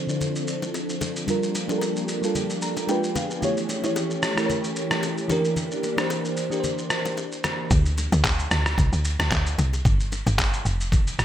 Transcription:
0.00 0.07 D3 medium
0.00 3.38 F3 medium
0.00 1.26 C4 medium
0.00 0.08 D4 medium
0.00 1.26 D4 medium
0.00 0.16 F4 medium
0.00 1.26 A4 medium
0.00 0.11 C5 medium
0.07 0.93 D3 medium
0.07 0.94 D4 medium
0.07 0.15 E4 medium
0.07 0.95 C5 medium
0.07 shaker medium
0.16 0.98 F4 medium
0.21 low conga medium
0.21 shaker medium
0.35 shaker soft
0.47 shaker medium
0.62 low bongo medium
0.62 shaker medium
0.74 high bongo medium
0.74 shaker medium
0.89 shaker soft
1.01 high bongo medium
1.01 low bongo medium
1.01 low conga medium
1.01 shaker medium
1.16 shaker medium
1.27 1.60 G3 medium
1.27 2.87 A#3 medium
1.27 1.61 D4 medium
1.27 3.40 D4 medium
1.27 1.61 F4 medium
1.27 2.87 G4 medium
1.27 1.62 A#4 medium
1.27 low conga medium
1.27 shaker medium
1.43 shaker soft
1.55 low bongo soft
1.55 shaker medium
1.68 2.11 G3 medium
1.68 2.11 D4 medium
1.68 2.12 F4 medium
1.68 1.76 A4 medium
1.68 low bongo medium
1.68 shaker soft
1.78 2.16 A#4 medium
1.78 high bongo medium
1.78 shaker medium
1.96 shaker soft
2.08 shaker medium
2.22 2.88 G3 medium
2.22 2.87 D4 medium
2.22 2.89 F4 medium
2.22 2.90 A4 medium
2.22 shaker medium
2.35 low conga medium
2.35 shaker medium
2.50 shaker soft
2.62 2.87 A#5 medium
2.62 shaker loud
2.77 low bongo medium
2.77 shaker medium
2.87 3.32 G#3 medium
2.87 3.42 B3 medium
2.87 3.33 D4 medium
2.87 3.33 F4 medium
2.87 3.42 G#4 medium
2.87 3.34 B4 medium
2.87 3.14 G5 medium
2.87 high bongo medium
2.87 shaker medium
3.04 shaker medium
3.15 3.41 F5 medium
3.15 high bongo medium
3.15 low bongo medium
3.15 low conga medium
3.15 shaker medium
3.31 shaker soft
3.41 7.67 E3 medium
3.41 3.74 A3 medium
3.41 5.28 A3 medium
3.41 5.28 C#4 medium
3.41 3.75 E4 medium
3.41 7.67 G4 medium
3.41 3.75 G4 medium
3.41 3.76 C#5 medium
3.41 low conga medium
3.41 shaker medium
3.57 shaker soft
3.69 low bongo soft
3.69 shaker medium
3.82 4.25 A3 medium
3.82 4.25 E4 medium
3.82 4.26 G4 medium
3.82 4.27 C#5 medium
3.82 low bongo medium
3.82 shaker medium
3.96 high bongo medium
3.96 shaker medium
4.10 shaker soft
4.23 cross-stick medium
4.23 shaker medium
4.36 5.22 A3 medium
4.36 5.22 E4 medium
4.36 5.23 G4 medium
4.36 4.44 A#4 medium
4.36 cross-stick medium
4.36 shaker medium
4.46 5.27 C#5 medium
4.46 low conga medium
4.46 shaker medium
4.64 shaker soft
4.76 shaker loud
4.91 cross-stick medium
4.91 low bongo medium
4.91 shaker medium
5.03 high bongo medium
5.03 shaker medium
5.18 shaker soft
5.28 5.82 E3 medium
5.28 7.68 A#3 medium
5.28 5.83 D4 medium
5.28 7.68 D4 medium
5.28 5.84 G4 medium
5.28 5.84 A#4 loud
5.28 high bongo medium
5.28 low bongo medium
5.28 low conga medium
5.28 shaker medium
5.45 shaker medium
5.56 low conga medium
5.56 shaker medium
5.71 shaker soft
5.83 low bongo soft
5.83 shaker medium
5.97 6.39 E3 medium
5.97 6.40 D4 medium
5.97 6.40 G4 medium
5.97 6.41 C5 medium
5.97 cross-stick loud
5.97 low bongo medium
5.97 shaker medium
6.10 high bongo medium
6.10 shaker medium
6.25 shaker soft
6.37 shaker medium
6.50 7.36 E3 medium
6.50 7.37 D4 medium
6.50 7.37 G4 medium
6.50 6.59 A#4 medium
6.50 shaker medium
6.60 7.41 C5 medium
6.60 low conga medium
6.60 shaker medium
6.78 shaker soft
6.90 cross-stick medium
6.90 shaker loud
7.05 low bongo medium
7.05 shaker medium
7.17 high bongo medium
7.17 shaker medium
7.32 shaker medium
7.44 cross-stick medium
7.44 high bongo medium
7.44 low bongo medium
7.44 low conga medium
7.44 shaker medium
7.71 8.08 D2 loud
7.71 kick loud
7.71 low conga medium
7.71 shaker medium
7.86 shaker medium
7.98 low bongo medium
7.98 shaker medium
8.12 8.47 D2 loud
8.12 low bongo medium
8.12 shaker medium
8.24 kick loud
8.24 clap medium
8.24 high bongo medium
8.24 shaker medium
8.39 shaker medium
8.51 8.75 D2 medium
8.51 cross-stick medium
8.51 shaker medium
8.66 cross-stick loud
8.66 shaker medium
8.78 8.91 C2 loud
8.78 kick loud
8.78 low conga medium
8.78 shaker medium
8.93 9.17 D2 medium
8.93 shaker medium
9.05 shaker loud
9.19 9.30 D2 medium
9.19 cross-stick loud
9.19 low bongo medium
9.19 shaker medium
9.32 9.56 D2 loud
9.32 kick medium
9.32 clap medium
9.32 high bongo medium
9.32 shaker medium
9.46 shaker medium
9.58 9.83 C2 medium
9.58 low bongo medium
9.58 low conga medium
9.58 shaker medium
9.73 high bongo medium
9.73 shaker medium
9.85 10.23 G1 loud
9.85 kick loud
9.85 low conga medium
9.85 shaker medium
10.00 shaker medium
10.12 low bongo medium
10.12 shaker medium
10.27 10.62 G1 loud
10.27 low bongo medium
10.27 shaker medium
10.39 kick loud
10.39 clap loud
10.39 high bongo medium
10.39 shaker medium
10.53 shaker soft
10.65 11.15 F1 medium
10.65 shaker medium
10.80 shaker medium
10.92 kick loud
10.92 low conga medium
10.92 shaker medium
11.07 shaker medium
11.19 11.24 G1 loud
11.19 cross-stick loud
11.19 shaker loud

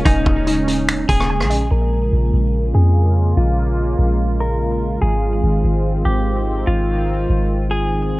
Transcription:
0.00 1.67 C#3 medium
0.00 1.67 G#3 medium
0.00 1.67 A#3 medium
0.00 0.26 C#4 medium
0.00 1.68 C#4 medium
0.00 1.09 D#5 medium
0.05 0.26 D#1 loud
0.05 1.05 D#4 loud
0.05 1.29 G#5 loud
0.05 kick loud
0.05 closed hi-hat medium
0.26 1.06 D#1 loud
0.26 kick loud
0.47 1.71 D#4 loud
0.47 closed hi-hat medium
0.68 1.71 C#4 medium
0.68 closed hi-hat medium
0.89 finger snap loud
0.89 closed hi-hat medium
1.09 1.42 D#1 loud
1.09 1.67 G#4 loud
1.09 kick loud
1.09 closed hi-hat medium
1.20 cross-stick medium
1.30 1.71 G#5 loud
1.40 1.70 A#1 loud
1.40 cross-stick loud
1.50 1.71 D#5 medium
1.50 closed hi-hat medium
1.71 2.11 A#1 loud
1.71 4.99 C#3 medium
1.71 8.19 G#3 medium
1.71 4.99 A#3 medium
1.71 8.19 F4 medium
1.71 2.71 A#4 medium
2.12 2.32 A#1 loud
2.33 2.73 A#1 loud
2.74 3.34 F2 loud
2.74 3.33 G#4 medium
3.37 3.96 A#1 loud
3.37 4.36 F4 medium
3.99 4.98 A#1 loud
4.41 4.99 A#4 medium
5.02 5.42 G#1 loud
5.02 8.19 D#3 medium
5.02 8.19 C4 medium
5.02 6.01 G#4 loud
5.43 5.63 G#1 loud
5.64 6.04 G#1 loud
6.05 6.65 G#1 loud
6.05 6.64 G4 medium
6.67 7.27 G#1 loud
6.67 7.67 F4 loud
7.30 8.14 G#1 loud
7.71 8.19 G#4 medium
8.12 8.19 G1 loud

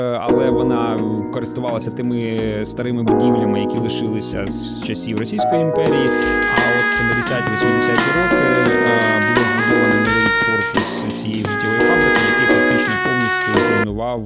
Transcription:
0.27 0.95 G#1 medium
0.27 3.03 B3 medium
0.27 3.03 D#4 medium
0.27 3.04 F#4 medium
0.27 3.04 A#4 medium
0.98 1.64 A#1 medium
1.68 2.22 B1 medium
2.25 muted upright bass stroke soft
2.38 3.04 A1 medium
3.06 3.74 G#1 medium
3.06 3.15 A#3 medium
3.06 5.82 D#4 medium
3.06 5.83 F#4 medium
3.06 4.79 G#4 medium
3.13 5.84 B3 medium
3.77 4.43 B1 medium
4.47 4.80 A#1 medium
4.82 5.15 F2 medium
5.17 5.83 A1 medium
5.38 5.50 D#5 medium
5.38 5.51 F#5 medium
5.51 5.71 B4 medium
5.51 5.72 D#5 medium
5.73 6.07 G#4 medium
5.73 6.06 B4 medium
5.85 6.53 G#1 medium
5.85 6.38 B3 medium
5.85 6.39 D#4 soft
5.85 6.39 F#4 medium
5.85 6.39 A#4 medium
5.85 kick loud
5.85 closed hi-hat medium
5.91 7.23 G#4 medium
6.07 closed hi-hat soft
6.22 closed hi-hat medium
6.42 closed hi-hat soft
6.56 7.23 D#2 medium
6.56 cross-stick medium
6.56 closed hi-hat medium
6.79 closed hi-hat soft
6.92 closed hi-hat medium
7.12 kick medium
7.12 closed hi-hat soft
7.22 7.30 F4 medium
7.26 7.92 C#2 medium
7.26 7.99 F#4 medium
7.26 closed hi-hat medium
7.47 kick medium
7.47 closed hi-hat soft
7.60 7.88 B3 medium
7.60 7.88 D#4 soft
7.60 7.88 F#4 soft
7.60 7.88 B4 medium
7.60 closed hi-hat medium
7.82 closed hi-hat soft
7.95 8.62 B1 medium
7.95 8.69 F4 medium
7.95 cross-stick loud
7.95 closed hi-hat medium
8.18 closed hi-hat soft
8.30 9.30 F#3 medium
8.30 8.63 B3 medium
8.30 8.63 D#4 medium
8.30 9.31 C#5 medium
8.30 kick medium
8.30 closed hi-hat medium
8.55 closed hi-hat medium
8.65 9.32 G#1 medium
8.65 8.92 B3 medium
8.65 8.92 D#4 medium
8.65 9.38 D#4 medium
8.65 8.93 F#4 medium
8.65 8.93 A#4 medium
8.65 kick loud
8.65 closed hi-hat medium
8.87 closed hi-hat soft
9.01 closed hi-hat medium
9.22 closed hi-hat soft
9.36 10.02 D#2 medium
9.36 9.60 F#4 medium
9.36 cross-stick medium
9.36 closed hi-hat medium
9.58 10.06 G#4 medium
9.58 cross-stick soft
9.58 closed hi-hat soft
9.69 9.97 B3 medium
9.69 9.97 D#4 medium
9.69 9.97 F#4 soft
9.69 9.98 B4 medium
9.69 kick medium
9.69 closed hi-hat medium
9.91 kick medium
9.91 closed hi-hat soft
10.05 10.72 B1 medium
10.05 10.72 A#4 medium
10.05 closed hi-hat medium
10.26 kick medium
10.26 closed hi-hat soft
10.41 kick medium
10.41 closed hi-hat medium
10.61 closed hi-hat medium
10.74 11.41 A#1 medium
10.74 cross-stick loud
10.74 closed hi-hat medium
10.98 closed hi-hat soft
11.10 closed hi-hat medium
11.34 closed hi-hat medium
11.45 12.11 G#1 medium
11.45 12.89 G#4 loud
11.45 kick loud
11.45 closed hi-hat medium
11.65 closed hi-hat soft
11.78 12.46 B3 medium
11.78 12.47 D#4 medium
11.78 12.47 F#4 medium
11.78 12.79 A#4 medium
11.78 closed hi-hat medium
12.01 closed hi-hat soft
12.15 12.84 D#2 medium
12.15 cross-stick loud
12.15 closed hi-hat medium
12.38 closed hi-hat soft
12.48 12.76 B3 medium
12.48 12.76 D#4 medium
12.48 12.76 F#4 medium
12.48 12.76 C#5 medium
12.48 closed hi-hat medium
12.71 kick medium
12.71 closed hi-hat soft
12.84 13.51 C#2 medium
12.84 13.56 F#4 medium
12.84 closed hi-hat medium
13.05 kick medium
13.05 closed hi-hat soft
13.21 closed hi-hat medium
13.41 closed hi-hat soft
13.53 13.84 A1 medium
13.53 13.84 F#3 medium
13.53 13.84 B3 medium
13.53 13.84 D#4 soft
13.53 13.84 F4 medium
13.53 13.84 A#4 medium
13.53 cross-stick loud
13.53 closed hi-hat medium
13.77 closed hi-hat soft

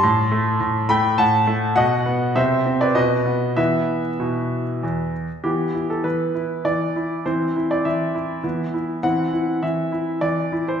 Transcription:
0.00 0.59 A2 medium
0.00 0.86 A5 medium
0.00 0.90 C6 medium
0.32 0.88 A3 medium
0.60 1.17 A2 medium
0.89 1.46 A3 medium
0.89 1.17 G5 medium
0.89 1.18 B5 medium
1.18 1.75 A2 medium
1.18 1.74 F#5 medium
1.18 1.77 A5 loud
1.47 1.76 A3 medium
1.76 2.34 B2 medium
1.76 2.32 D#5 medium
1.76 2.35 F#5 medium
2.06 2.35 B3 medium
2.36 2.94 C3 medium
2.36 2.78 C5 medium
2.36 2.81 E5 medium
2.66 2.95 C4 medium
2.81 2.95 B4 medium
2.81 2.96 D5 medium
2.95 3.55 B2 medium
2.95 3.54 B4 medium
2.95 3.57 D#5 medium
3.26 3.55 B3 medium
3.56 4.01 E3 medium
3.56 4.07 B3 soft
3.56 4.07 E4 soft
3.56 5.10 B4 medium
3.56 5.13 E5 medium
4.20 4.64 B2 medium
4.83 5.26 E2 soft
5.44 6.02 E3 soft
5.44 7.22 B3 soft
5.44 5.73 E4 soft
5.44 5.89 G4 medium
5.74 6.33 E4 soft
5.90 6.05 A4 medium
6.04 6.63 E3 soft
6.04 6.65 B4 medium
6.35 6.95 E4 soft
6.65 7.24 E3 soft
6.65 7.26 D5 medium
6.96 7.25 E4 soft
7.26 7.84 E3 soft
7.26 8.40 C4 soft
7.26 7.54 E4 soft
7.26 7.70 C5 medium
7.56 8.13 E4 soft
7.71 7.86 D5 medium
7.85 8.42 E3 soft
7.85 8.74 E5 medium
8.15 8.42 E4 soft
8.44 9.01 E3 medium
8.44 8.99 B3 soft
8.44 8.72 E4 soft
8.74 9.02 E4 soft
9.03 9.61 E3 soft
9.03 10.78 C4 soft
9.03 9.31 E4 soft
9.03 9.62 F#5 medium
9.33 9.91 E4 soft
9.63 10.20 E3 soft
9.63 10.22 E5 medium
9.92 10.51 E4 soft
10.21 10.80 E3 soft
10.21 10.67 D5 medium
10.52 10.80 E4 soft
10.68 10.80 C5 medium

